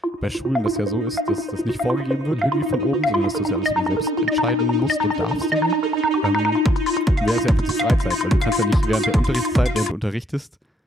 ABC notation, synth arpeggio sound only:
X:1
M:4/4
L:1/16
Q:1/4=145
K:Ebdor
V:1 name="Synth arpeggio sound"
F F c F G f F F c F G f F F c F | G f F F c F G f F F c F G f F F | B E F e E E B E F e E E B E F e | E E B E F e E E B E E =G E E E F |
F F F F G f F F F F G f F F F F | G f F F F F G f F F F F G f F F |]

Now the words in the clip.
bei Schulen das ja so ist, dass das nicht vorgegeben wird Mhm. irgendwie von oben, sondern dass du das ja alles irgendwie selbst entscheiden musst und darfst irgendwie, ähm, wäre es ja im Prinzip Freizeit, weil du kannst ja nicht während der Unterrichtszeit, während du unterrichtest,